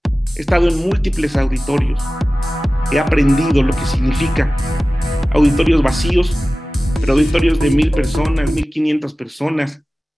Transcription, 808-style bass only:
X:1
M:4/4
L:1/16
Q:1/4=139
K:Clyd
V:1 name="808-style bass" clef=bass
z16 | z16 | z2 E,,, E,,, z2 E,,, E,,, z2 E,,, E,,, z2 E,,, E,,, | z2 E,,, E,,, z2 E,,, E,,, z2 E,,, E,,, z2 E,,, E,,, |
z2 E,,, E,,, z2 E,,, E,,, z2 E,,, E,,, z2 E,,, E,,, |]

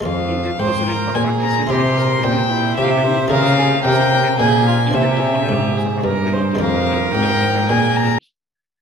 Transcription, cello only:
X:1
M:3/4
L:1/8
Q:1/4=110
K:Fm
V:1 name="Cello" clef=bass
F,,2 A,,2 B,,2 | C,2 B,,2 C,2 | D,2 C,2 B,,2 | C,2 A,,2 G,,2 |
F,,2 A,,2 B,,2 |]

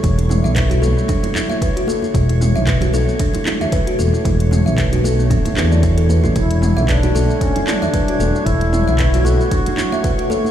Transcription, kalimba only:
X:1
M:4/4
L:1/16
Q:"Swing 16ths" 1/4=114
K:Edor
V:1 name="Kalimba"
E E E e B F A B, D E E e B F A E | E E E e B F A B, D E E e B F A E | E E E e B F A B, D E B d E A B E | E E E e B F A B, D E E e B F A E |
E E E e B F A B, D E E e B F A E |]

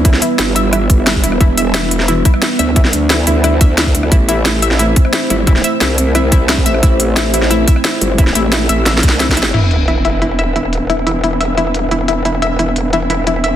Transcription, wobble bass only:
X:1
M:4/4
L:1/8
Q:1/4=177
K:Em
V:1 name="Wobble bass" clef=bass
D,, z G,,,4- G,,, E,,, | E,,,4- E,,, z2 D,,- | D,, D,,2 D,,4- D,, | A,,,4- A,,, z2 G,,,- |
G,,, z C,,4- C,, A,,, | A,,,4- A,,, z2 G,,,- | G,,, A,,,2 A,,,2 C,,3 | E,,,8- |
E,,,8- | E,,,8 |]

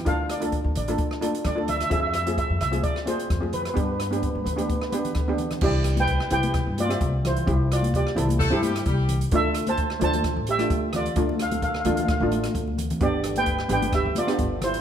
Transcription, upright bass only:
X:1
M:4/4
L:1/16
Q:"Swing 16ths" 1/4=130
K:C
V:1 name="Upright bass" clef=bass
D,,4- D,, D,, A,,,2 z4 D,,4 | F,,4- F,, F,, C,,2 z4 F,,4 | G,,4- G,, G,, D,,2 z4 D,,4 | C,,6 C,,3 G,,3 C,,4 |
C,,6 C,,3 G,,3 C,,4 | D,,6 D,,3 A,,,3 D,,4 | D,,6 D,,3 A,,,3 D,,4 | G,,,6 G,,,3 D,,3 G,,,4 |]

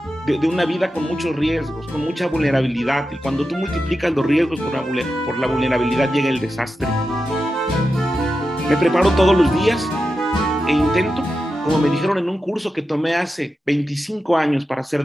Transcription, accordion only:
X:1
M:3/4
L:1/16
Q:1/4=134
K:Am
V:1 name="Accordion"
A2 ^G2 G2 F2 E4 | E2 G2 A2 c2 B2 z3/2 B/2 | A2 c2 d2 f2 e2 z3/2 F/2 | E2 G2 A2 c2 B4 |
A8 z4 | [CE]2 [EG]2 [EA]2 [Ac]2 [EB]2 [FA]2 | [FB]2 [FA]2 [FA]2 [EG]2 [DF]4 | [B,^D]2 [D^F]2 [D^G]2 [GB]2 [FA]2 [EG]2 |
[EA]2 [E^G]2 [EG]2 [DF]2 [B,E]4 |]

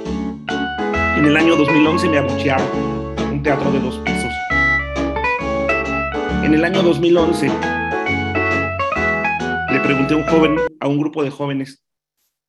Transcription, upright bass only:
X:1
M:4/4
L:1/8
Q:"Swing" 1/4=135
K:Emix
V:1 name="Upright bass" clef=bass
D,,4 E,,4 | F,,4 C,,4 | D,,4 C,,4 | C,,4 D,,4 |
E,,4 F,,4 | E,,4 B,,,4 |]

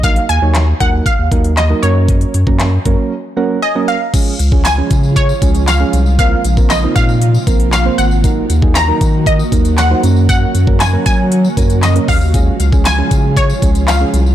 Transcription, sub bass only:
X:1
M:4/4
L:1/16
Q:1/4=117
K:Db
V:1 name="Sub bass" clef=bass
B,,,2 E,, E,,3 E,,2 z E,, E,,4 G,,2- | G,,2 G,, G,,3 G,, z8 z | z2 D,,4 D,4 D,,4 C,,2- | C,,2 B,,,4 B,,4 B,,,4 A,,,2- |
A,,,2 E,,4 E,4 E,,4 G,,2- | G,,2 G,,4 G,4 G,,4 E,,2- | E,,2 D,,4 D,4 D,,4 C,,2 |]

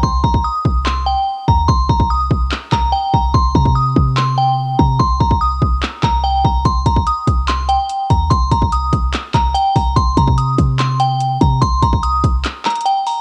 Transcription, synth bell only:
X:1
M:4/4
L:1/8
Q:1/4=145
K:Cm
V:1 name="Synth bell"
c' b e'2 c' g2 b | c' b e'2 z b g b | c' b e'2 c' g2 b | c' b e'2 z b g b |
c' b e'2 c' g2 b | c' b e'2 z b g b | c' b e'2 c' g2 b | c' b e'2 z b g b |]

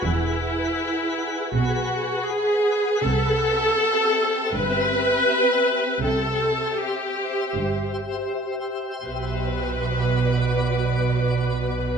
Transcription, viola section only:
X:1
M:4/4
L:1/8
Q:1/4=80
K:Bphr
V:1 name="Viola section"
E4 F2 ^G2 | A4 B4 | A2 G3 z3 | B8 |]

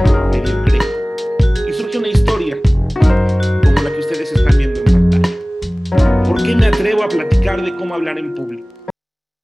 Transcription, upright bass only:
X:1
M:4/4
L:1/16
Q:"Swing 16ths" 1/4=81
K:F#
V:1 name="Upright bass" clef=bass
F,,,2 G,,, z4 A,,, z3 G,,, z2 E,,, z | F,,3 F,, z3 D,, z2 E,,2 z2 E,,2 | F,,2 E,, z4 F,, z8 |]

